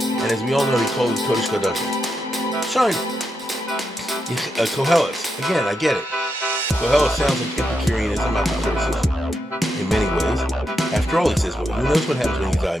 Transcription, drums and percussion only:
0.00 closed hi-hat medium
0.00 tambourine medium
0.18 snare medium
0.18 tambourine soft
0.29 kick medium
0.29 closed hi-hat medium
0.29 tambourine medium
0.47 tambourine soft
0.58 closed hi-hat medium
0.58 tambourine medium
0.76 snare medium
0.76 tambourine soft
0.87 kick loud
0.87 snare medium
0.87 closed hi-hat medium
0.87 tambourine medium
1.06 tambourine soft
1.16 closed hi-hat medium
1.16 tambourine medium
1.34 snare medium
1.34 tambourine soft
1.46 kick loud
1.46 closed hi-hat medium
1.46 tambourine soft
1.64 closed hi-hat medium
1.75 snare medium
1.75 tambourine loud
1.78 snare medium
1.81 snare soft
1.84 snare soft
1.90 snare soft
1.90 closed hi-hat medium
1.90 tambourine soft
2.03 kick loud
2.03 snare medium
2.03 closed hi-hat medium
2.03 tambourine medium
2.33 snare medium
2.33 closed hi-hat medium
2.33 tambourine loud
2.52 tambourine soft
2.62 kick loud
2.62 snare medium
2.62 closed hi-hat medium
2.62 tambourine medium
2.81 tambourine soft
2.91 snare medium
2.91 closed hi-hat medium
2.91 tambourine loud
3.09 tambourine soft
3.21 kick loud
3.21 snare medium
3.21 closed hi-hat medium
3.21 tambourine medium
3.39 tambourine soft
3.49 snare medium
3.49 closed hi-hat medium
3.49 tambourine loud
3.68 tambourine soft
3.79 kick loud
3.79 snare medium
3.79 closed hi-hat medium
3.79 tambourine soft
3.97 closed hi-hat medium
4.08 snare medium
4.08 tambourine loud
4.26 closed hi-hat medium
4.26 tambourine soft
4.37 kick loud
4.37 snare loud
4.37 closed hi-hat medium
4.37 tambourine medium
4.55 snare medium
4.55 tambourine soft
4.65 snare medium
4.65 closed hi-hat medium
4.65 tambourine loud
4.84 snare medium
4.84 tambourine soft
4.96 kick medium
4.96 snare loud
4.96 closed hi-hat medium
4.96 tambourine soft
5.13 snare medium
5.13 tambourine soft
5.24 snare loud
5.24 closed hi-hat medium
5.24 tambourine loud
5.42 snare medium
5.42 tambourine soft
6.70 kick loud
6.70 closed hi-hat medium
6.99 closed hi-hat medium
7.29 snare loud
7.29 closed hi-hat medium
7.58 closed hi-hat medium
7.87 kick loud
7.87 closed hi-hat medium
8.16 closed hi-hat medium
8.46 snare loud
8.46 closed hi-hat medium
8.63 snare medium
8.63 closed hi-hat medium
8.93 closed hi-hat medium
9.03 kick loud
9.03 closed hi-hat medium
9.33 snare soft
9.33 closed hi-hat medium
9.62 snare loud
9.62 closed hi-hat medium
9.91 kick medium
9.91 snare soft
9.91 closed hi-hat medium
10.20 closed hi-hat medium
10.49 closed hi-hat medium
10.67 snare soft
10.78 snare loud
10.78 closed hi-hat medium
10.96 kick loud
10.96 closed hi-hat medium
11.26 closed hi-hat medium
11.37 kick loud
11.37 closed hi-hat medium
11.66 closed hi-hat medium
11.95 snare loud
11.95 closed hi-hat medium
12.24 closed hi-hat medium
12.53 kick loud
12.53 closed hi-hat medium

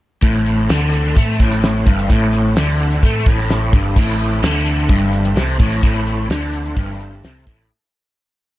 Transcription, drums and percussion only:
0.23 kick loud
0.23 closed hi-hat medium
0.46 closed hi-hat medium
0.69 snare loud
0.69 closed hi-hat medium
0.93 closed hi-hat medium
1.16 kick loud
1.16 closed hi-hat medium
1.40 kick medium
1.40 closed hi-hat medium
1.52 snare soft
1.52 closed hi-hat medium
1.63 snare loud
1.63 closed hi-hat medium
1.87 kick loud
1.87 closed hi-hat medium
1.99 closed hi-hat medium
2.10 kick medium
2.10 closed hi-hat medium
2.33 closed hi-hat medium
2.56 snare loud
2.56 closed hi-hat medium
2.80 closed hi-hat medium
2.91 closed hi-hat medium
3.03 kick loud
3.03 closed hi-hat medium
3.26 kick loud
3.26 closed hi-hat medium
3.39 snare soft
3.50 snare medium
3.50 closed hi-hat medium
3.73 kick loud
3.73 closed hi-hat medium
3.96 kick loud
3.96 crash medium
4.19 closed hi-hat medium
4.43 snare loud
4.43 closed hi-hat medium
4.66 closed hi-hat medium
4.89 kick loud
4.89 closed hi-hat medium
5.13 closed hi-hat medium
5.25 closed hi-hat medium
5.36 snare loud
5.36 closed hi-hat medium
5.60 kick loud
5.60 closed hi-hat medium
5.72 closed hi-hat medium
5.83 kick medium
5.83 closed hi-hat medium
6.07 closed hi-hat medium
6.30 snare loud
6.30 closed hi-hat medium
6.53 closed hi-hat medium
6.65 closed hi-hat medium
6.77 kick loud
6.77 closed hi-hat medium
7.00 closed hi-hat medium
7.24 snare loud
7.24 closed hi-hat medium
7.47 kick loud
7.47 closed hi-hat medium

